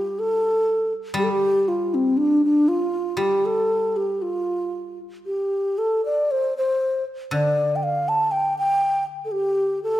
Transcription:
0.00 1.13 G3 soft
0.00 0.21 G4 medium
0.19 0.93 A4 medium
1.14 3.16 G3 medium
1.19 1.25 G4 medium
1.24 1.32 A4 medium
1.30 1.70 G4 medium
1.68 1.96 F4 medium
1.94 2.19 C4 medium
2.17 2.42 D4 medium
2.45 2.70 D4 medium
2.68 3.19 F4 medium
3.17 6.29 G3 soft
3.17 3.47 G4 medium
3.46 3.98 A4 medium
3.96 4.23 G4 medium
4.22 4.99 F4 medium
5.26 5.80 G4 medium
5.78 6.04 A4 medium
6.05 6.33 D5 medium
6.31 6.56 C5 medium
6.58 7.04 C5 medium
7.31 10.00 D3 soft
7.31 7.77 D5 medium
7.76 7.85 G5 soft
7.83 8.10 F5 medium
8.09 8.33 A5 medium
8.31 8.57 G5 medium
8.58 9.04 G5 medium
9.25 9.33 A4 medium
9.32 9.82 G4 medium
9.84 10.00 A4 medium

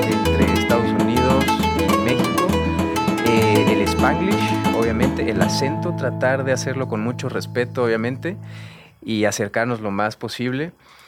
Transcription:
0.02 0.09 C#5 medium
0.08 0.33 A3 medium
0.08 0.33 C#4 soft
0.08 0.33 E4 medium
0.08 0.25 A4 medium
0.24 0.53 E2 medium
0.24 0.46 B4 medium
0.24 riq soft
0.39 0.51 A3 medium
0.39 0.52 C#4 medium
0.39 0.52 E4 medium
0.39 riq medium
0.48 0.54 A4 medium
0.52 0.78 A3 soft
0.52 0.78 C#4 soft
0.52 0.78 E4 soft
0.52 0.69 G#4 medium
0.69 0.99 A2 medium
0.69 1.15 A4 medium
0.69 riq medium
0.83 0.98 A3 medium
0.83 0.98 C#4 soft
0.83 0.97 E4 medium
0.98 1.24 A3 soft
0.98 1.24 C#4 soft
0.98 1.23 E4 medium
0.98 riq medium
1.14 1.44 E2 medium
1.14 1.39 A4 medium
1.14 riq soft
1.30 1.44 A3 medium
1.30 1.44 C#4 medium
1.30 1.45 E4 medium
1.30 riq medium
1.41 1.46 G#4 medium
1.45 1.57 A3 soft
1.45 1.57 C#4 soft
1.45 1.57 E4 soft
1.45 1.53 A4 loud
1.45 riq soft
1.59 1.89 E2 medium
1.59 1.76 A4 medium
1.59 riq medium
1.74 1.88 G#3 soft
1.74 1.89 D4 soft
1.74 1.89 E4 medium
1.74 riq soft
1.79 1.88 B4 medium
1.88 2.14 G#3 soft
1.88 2.14 D4 soft
1.88 2.14 E4 soft
1.88 1.91 D5 medium
1.88 riq medium
1.93 2.06 C#5 medium
2.04 2.33 B2 medium
2.08 2.22 B4 medium
2.19 2.32 G#3 medium
2.19 2.32 D4 medium
2.19 2.33 E4 medium
2.19 riq medium
2.24 2.36 D5 loud
2.33 2.58 G#3 soft
2.33 2.58 D4 soft
2.33 2.58 E4 soft
2.38 2.43 C#5 loud
2.48 2.78 E2 medium
2.48 riq medium
2.53 2.93 B4 medium
2.64 2.78 G#3 soft
2.64 2.78 D4 soft
2.64 2.78 E4 medium
2.64 riq soft
2.79 3.03 G#3 medium
2.79 3.04 D4 soft
2.79 3.04 E4 medium
2.79 riq medium
2.94 3.23 B2 medium
2.94 3.18 A4 loud
3.08 3.23 G#3 medium
3.08 3.24 D4 soft
3.08 3.24 E4 medium
3.08 riq medium
3.18 3.24 G#4 medium
3.25 3.36 G#3 soft
3.25 3.36 D4 soft
3.25 3.36 E4 soft
3.25 3.39 A4 loud
3.37 3.68 A2 medium
3.37 riq medium
3.42 3.55 A4 loud
3.53 3.68 A3 soft
3.53 3.68 C#4 medium
3.53 3.69 E4 medium
3.53 3.83 B4 loud
3.53 riq soft
3.67 3.94 A3 soft
3.67 3.94 C#4 soft
3.67 3.95 E4 medium
3.67 riq medium
3.83 4.14 E2 medium
3.83 4.30 A4 medium
3.99 4.15 A3 medium
3.99 4.16 C#4 soft
3.99 4.16 E4 medium
3.99 riq medium
4.16 4.43 A3 soft
4.16 4.43 C#4 soft
4.16 4.43 E4 soft
4.31 4.65 A2 medium
4.31 4.39 A4 medium
4.31 riq medium
4.41 4.47 A4 medium
4.48 4.66 A3 medium
4.48 4.66 C#4 soft
4.48 4.67 E4 medium
4.48 4.53 A4 medium
4.48 riq soft
4.54 4.63 A4 medium
4.64 4.96 A3 medium
4.64 4.96 C#4 soft
4.64 4.97 E4 medium
4.64 4.72 A4 medium
4.64 riq medium
4.82 5.21 E2 medium
4.82 4.91 A4 medium
5.00 5.19 A3 soft
5.00 5.20 C#4 soft
5.00 5.20 E4 medium
5.00 riq medium
5.20 5.36 A3 soft
5.20 5.37 C#4 soft
5.20 5.37 E4 soft
5.34 8.65 A2 soft
5.34 8.66 E3 soft
5.34 8.68 A3 soft
5.40 5.44 E4 soft
5.40 8.73 C#5 soft
5.40 riq medium
5.44 8.75 A5 soft

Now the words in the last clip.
Entre Estados Unidos y México. Eh, el spanglish, obviamente, el acento, tratar de hacerlo con mucho respeto, obviamente, y acercarnos lo más posible.